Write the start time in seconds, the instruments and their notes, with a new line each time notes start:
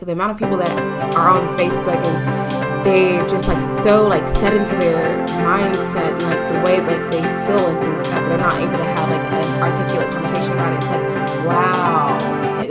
0.42 analog synth pad C3 C4 G4 D5 G5, grand piano D3 G3 C4 G4, supersaw synth G3 C4 D4 G4 C5
0.66 supersaw synth G3 C4 D4 G4 C5, open hi-hat
0.77 grand piano D3 G3 C4 C5
1.00 grand piano D3 G3 C4 G4, supersaw synth G3 C4 D4 G4 E5
1.12 open hi-hat
1.24 supersaw synth G3 C4 D4 G4 C5
1.34 grand piano D3 G3 C4 G4
1.58 supersaw synth G3 C4 D4 G4 C5, open hi-hat
1.69 grand piano D3 G3 C4 G4
1.92 grand piano D3 G3 C4 G4, supersaw synth G3 C4 D4 G4 C5
2.04 open hi-hat
2.27 grand piano D3 G3 C4 G4, supersaw synth G3 C4 D4 G4 C5
2.50 supersaw synth G3 C4 D4 G4 C5, open hi-hat
2.61 grand piano D3 G3 C4 C5
2.84 grand piano D3 G3 C4 G4, supersaw synth G3 C4 D4 G4 E5
2.96 open hi-hat
3.08 supersaw synth G3 C4 D4 G4 C5
3.19 grand piano D3 G3 C4 G4
3.43 supersaw synth G3 C4 D4 G4 C5, open hi-hat
3.54 grand piano D3 G3 C4 G4
3.77 grand piano D3 G3 C4 G4, supersaw synth G3 C4 D4 G4 C5
3.89 open hi-hat
4.11 grand piano F3 A3 C4 G4, analog synth pad F3 A4 F5, supersaw synth A3 C4 F4 G4 A4
4.35 supersaw synth A3 C4 F4 G4 A4, open hi-hat
4.46 grand piano F3 A3 C4 C5
4.69 grand piano F3 A3 C4 G4, supersaw synth A3 C4 F4 G4 D5
4.81 open hi-hat
4.93 supersaw synth A3 C4 F4 G4 A4
5.04 grand piano F3 A3 C4 G4
5.27 supersaw synth A3 C4 F4 G4 A4, open hi-hat
5.38 grand piano F3 A3 C4 G4
5.61 grand piano F3 A3 C4 G4, supersaw synth A3 C4 F4 G4 A4
5.73 open hi-hat
5.96 grand piano F3 A3 C4 G4, supersaw synth A3 C4 F4 G4 A4
6.20 supersaw synth A3 C4 F4 G4 A4, open hi-hat
6.31 grand piano F3 A3 C4 C5
6.54 grand piano F3 A3 C4 G4, supersaw synth A3 C4 F4 G4 D5
6.66 open hi-hat
6.77 supersaw synth A3 C4 F4 G4 A4
6.88 grand piano F3 A3 C4 G4
7.12 open hi-hat
7.23 grand piano F3 A3 C4 G4, supersaw synth A3 C4 F4 G4 A4
7.47 supersaw synth A3 C4 F4 G4 C5
7.58 grand piano F3 A3 C4 G4, open hi-hat
7.81 analog synth pad C3 D5 G5, grand piano D3 G3 C4 G4, supersaw synth G3 C4 D4 G4 C5
8.04 supersaw synth G3 C4 D4 G4 C5, open hi-hat
8.15 grand piano D3 G3 C4 C5
8.38 grand piano D3 G3 C4 G4, supersaw synth G3 C4 D4 G4 E5
8.50 open hi-hat
8.62 supersaw synth G3 C4 D4 G4 C5
8.73 grand piano D3 G3 C4 G4
8.97 supersaw synth G3 C4 D4 G4 C5, open hi-hat
9.08 grand piano D3 G3 C4 G4
9.31 grand piano D3 G3 C4 G4, supersaw synth G3 C4 D4 G4 C5
9.43 open hi-hat
9.65 grand piano D3 G3 C4 G4, supersaw synth G3 C4 D4 G4 C5
9.89 supersaw synth G3 C4 D4 G4 C5, open hi-hat
10.00 grand piano D3 G3 C4 C5
10.23 grand piano D3 G3 C4 G4, supersaw synth G3 C4 D4 G4 E5
10.35 open hi-hat
10.47 supersaw synth G3 C4 D4 G4 C5
10.58 grand piano D3 G3 C4 G4
10.81 supersaw synth G3 C4 D4 G4 C5, open hi-hat
10.92 grand piano D3 G3 C4 G4
11.15 grand piano D3 G3 C4 G4, supersaw synth G3 C4 D4 G4 C5
11.27 open hi-hat
11.50 grand piano D3 A3 B3 G4, analog synth pad G3 D4 A4 B4 G5, supersaw synth A3 B3 D4 G4 A4
11.73 supersaw synth A3 B3 D4 G4 A4, open hi-hat
11.84 grand piano D3 A3 B3 B4
12.07 grand piano D3 A3 B3 G4, supersaw synth A3 B3 D4 G4 D5
12.20 open hi-hat
12.31 supersaw synth A3 B3 D4 G4 A4
12.42 grand piano D3 A3 B3 G4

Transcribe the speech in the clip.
the amount of people that are on Facebook and they're just like so like set into their mindset and like the way like they feel and things like that but they're not able to have like an articulate conversation about it it's like wow like